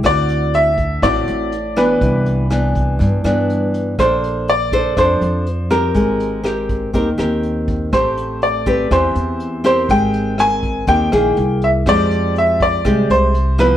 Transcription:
<<
  \new Staff \with { instrumentName = "Grand piano" } { \time 4/4 \key d \dorian \tempo 4 = 122 d''4 e''4 d''4. b'8~ | b'4 r2. | c''4 d''4 c''4. bes'8~ | bes'4 r2. |
c''4 d''4 c''4. c''8 | g''4 aes''4 g''4. e''8 | d''4 e''8 d''4 c''4 b'8 | }
  \new Staff \with { instrumentName = "Nylon-string guitar" } { \time 4/4 \key d \dorian << { <c' e' fis'>4. r8 <c' e' fis'>4 r8 <e b d'>8~ | <e b d'>4 <e b d'>4. <e b d'>4. | <d' a' c''>4 r8 <d' a' c''>8 <d' a' c''>4 r8 <c' g' bes'>8~ | <c' g' bes'>4 <c' g' bes'>4 <c' g' bes'>8 <c' g' bes'>4. |
<c' g'>4. <c' g' b'>8 <c' g'>4. <c' g' bes'>8~ | <c' g' bes'>4 <c' bes'>4 <c' g' bes'>8 <bes e' aes'>4. | <aes c' g'>2 <aes c' g'>4 r8 <f b e'>8 | } \\ { d2 a,2 | c2 g,2 | bes2 f2 | aes2 ees2 |
a2 e2 | aes2 ees4 r4 | f2 c2 | } >> }
  \new Staff \with { instrumentName = "Upright bass" } { \clef bass \time 4/4 \key d \dorian d,2 a,,8 a,,4. | c,2 g,8 g,4. | bes,,2 f,8 f,4. | aes,,2 ees,8 ees,4. |
a,,2 e,8 e,4. | aes,,2 ees,8 bes,,8 c,4 | f,2 c,8 c,4. | }
  \new DrumStaff \with { instrumentName = "Drums" } \drummode { \time 4/4 <hh bd ss>8 hh8 hh8 <hh bd>8 <hh bd ss>8 hh8 hh8 <hh ss>8 | <hh bd>8 hh8 <hh ss>8 <hh bd>8 <hh bd>8 <hh ss>8 hh8 hh8 | <hh bd ss>8 hh8 hh8 <hh bd>8 <hh bd ss>8 hh8 hh8 <hh ss>8 | <hh bd>8 hh8 <hh ss>8 <hh bd>8 <hh bd>8 <hh ss>8 hh8 <hh bd>8 |
<hh bd ss>8 hh8 hh8 <hh bd>8 <hh bd ss>8 hh8 hh8 <hh ss>8 | <hh bd>8 hh8 <hh ss>8 <hh bd>8 <hh bd>8 <hh ss>8 hh8 hh8 | <hh bd ss>8 hh8 hh8 <hh bd>8 <hh bd ss>8 hh8 hh8 <hh ss>8 | }
>>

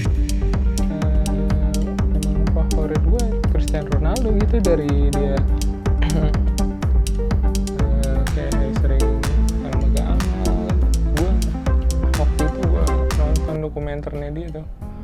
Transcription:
<<
  \new Staff \with { instrumentName = "Synth stab" } { \time 4/4 \key a \phrygian \tempo 4 = 124 <g d' g'>4. <g d' g'>4 <g d' g'>4. | <g d' g'>4. <g d' g'>2~ <g d' g'>8 | <g d' g'>4. <g d' g'>4 <g d' g'>4. | <g d' g'>4. <g d' g'>4.~ <g d' g'>16 <g d' g'>8. |
<a e' a'>4. <a e' a'>4 <a e' a'>4. | <a e' a'>4. <a e' a'>2~ <a e' a'>8 | <c' g' c''>4. <c' g' c''>4 <c' g' c''>4. | }
  \new Staff \with { instrumentName = "Synth pluck" } { \time 4/4 \key a \phrygian g16 d'16 g16 g'16 g16 bes'16 g16 d'16 g16 g'16 g16 bes'16 g16 d'16 g16 g'16 | g16 d'16 g16 g'16 g16 bes'16 g16 d'16 g16 g'16 g16 bes'16 g16 d'16 g16 g'16 | g16 d'16 g16 g'16 g16 bes'16 g16 d'16 g16 g'16 g16 bes'16 g16 d'16 g16 g'16 | g16 d'16 g16 g'16 g16 bes'16 g16 d'16 g16 g'16 g16 bes'16 g16 d'16 g16 g'16 |
e16 a16 e16 c'16 e16 e'16 e16 a16 e16 c'16 e16 e'16 e16 a16 e16 c'16 | e16 a16 e16 c'16 e16 e'16 e16 a16 e16 c'16 e16 e'16 e16 a16 e16 c'16 | e16 c'16 e16 e'16 e16 g'16 e16 c'16 e16 e'16 e16 g'16 r16 c'16 e16 e'16 | }
  \new Staff \with { instrumentName = "Analog synth bass" } { \clef bass \time 4/4 \key a \phrygian g,,8. g,,8. f,,16 r8 g,,8. g,,8. r16 | g,,8. g,,8. f,,16 r8 g,,8. g,,8. r16 | g,,8. g,,8. f,,16 r8 g,,8. g,,8. r16 | g,,8. g,,8. f,,16 r8 g,,8. g,,8. r16 |
a,,8. a,,8. g,,16 r8 a,,8. a,,8. r16 | a,,8. a,,8. g,,16 r8 a,,8. a,,8. r16 | c,8. c,8. bes,,16 r8 c,8. c,8. r16 | }
  \new DrumStaff \with { instrumentName = "Drums" } \drummode { \time 4/4 bd8 hh8 bd8 hh8 bd8 hh8 bd8 hh8 | bd8 hh8 bd8 hh8 bd8 hh8 bd8 hh8 | bd8 hh8 bd8 hh8 bd8 hh8 bd8 hh8 | bd8 hh8 bd8 hh8 bd8 hh8 bd8 hh16 hh16 |
bd8 hh8 <hc bd>8 hh8 bd8 hh8 <hc bd>8 hh8 | bd8 hh8 <hc bd>8 hh8 bd8 hh8 <hc bd>8 hh8 | bd8 hh8 <hc bd>8 hh8 bd8 hh8 <hc bd>8 hh8 | }
>>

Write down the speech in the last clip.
uh, emang favorit gue Cristiano Ronaldo gitu dari dia. Uh, kayak sering bukan lembaga amal gue waktu itu gue nonton dokumenternya dia tuh.